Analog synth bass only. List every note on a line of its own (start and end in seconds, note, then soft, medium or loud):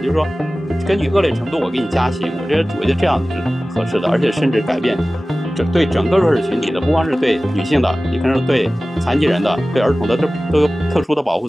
0.09 0.31 F2 medium
0.40 0.69 D#3 medium
0.70 0.99 F2 medium
1.01 1.30 F2 medium
1.31 1.44 A#2 medium
1.62 1.91 C4 medium
1.92 2.14 F2 loud
2.23 2.52 C4 medium
2.54 2.75 G#2 medium
2.85 3.14 F2 loud
3.15 3.44 F2 medium
3.46 3.67 C3 loud
3.76 3.89 A#2 medium
4.06 4.28 F3 medium
4.37 4.66 D#3 loud
4.68 4.97 C4 medium
4.98 5.20 F2 medium
5.29 5.58 D#3 medium
5.60 5.89 F2 medium
5.91 6.20 F2 medium
6.21 6.34 A#2 medium
6.51 6.81 C4 medium
6.82 7.04 F2 loud
7.13 7.42 C4 medium
7.44 7.65 G#2 medium
7.74 8.03 F2 loud
8.05 8.34 F2 medium
8.35 8.57 C3 loud
8.66 8.79 A#2 medium
8.96 9.26 F2 medium
9.27 9.40 F3 medium
9.58 9.87 C3 medium
9.88 10.10 F2 medium
10.19 10.48 D#3 medium
10.50 10.79 F2 medium
10.80 11.04 F2 medium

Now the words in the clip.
就是说，根据恶劣程度，我给你加刑。我觉得我觉得这样就是合适的，而且甚至改变这对整个弱势群体的，不光是对女性的，也可能是对。残疾人的、对儿童的，这都有特殊的保护。